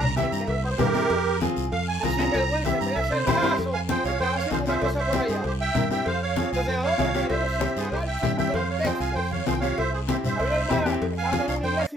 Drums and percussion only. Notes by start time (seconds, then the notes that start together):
0.02 low conga
0.17 cowbell, high conga, short guiro
0.32 short guiro
0.47 cowbell, high conga, long guiro
0.78 cowbell, high conga, low conga, low timbale, short guiro
0.94 short guiro
1.10 cowbell, long guiro
1.41 cowbell, high conga, short guiro
1.56 short guiro
1.72 cowbell, high conga, long guiro
2.03 cowbell, high conga, short guiro
2.19 short guiro
2.34 cowbell, high conga, long guiro
2.65 cowbell, high conga, short guiro
2.81 short guiro
2.96 cowbell, high conga, long guiro
3.12 high timbale
3.27 cowbell, high conga, low conga, high timbale, short guiro
3.42 low timbale, short guiro
3.58 cowbell, high conga, long guiro
3.89 cowbell, high conga, short guiro
4.04 short guiro
4.19 cowbell, high conga, long guiro
4.50 cowbell, high conga, low timbale, short guiro
4.66 short guiro
4.81 cowbell, high conga, long guiro
5.12 cowbell, high conga, short guiro
5.28 short guiro
5.44 cowbell, high conga, long guiro
5.75 cowbell, high conga, low conga, short guiro
5.91 short guiro
6.06 cowbell, high conga, long guiro
6.36 cowbell, high conga, short guiro
6.53 short guiro
6.68 cowbell, high conga, long guiro
6.99 cowbell, high conga, short guiro
7.15 short guiro
7.30 cowbell, high conga, long guiro
7.61 cowbell, high conga, short guiro
7.77 short guiro
7.92 cowbell, high conga, long guiro
8.23 cowbell, high conga, low conga, short guiro
8.39 high conga, short guiro
8.54 cowbell, high conga, long guiro
8.85 cowbell, high conga, short guiro
9.01 short guiro
9.16 cowbell, high conga, long guiro
9.32 high conga
9.46 cowbell, high conga, low timbale, short guiro
9.62 short guiro
9.78 cowbell, high conga, long guiro
10.08 cowbell, high conga, short guiro
10.24 low conga, short guiro
10.40 cowbell, high conga, long guiro
10.70 cowbell, high conga, low conga, short guiro
10.86 short guiro
11.02 cowbell, long guiro
11.33 cowbell, high conga, short guiro
11.48 short guiro
11.63 cowbell, high conga, long guiro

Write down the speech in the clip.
alguien que era un bandolero. Un sinvergüenza. En vez de hacer caso, estaba haciendo una cosa por allá. Entonces ahora queremos señalar sin contexto. Había una hermana, estábamos en una iglesia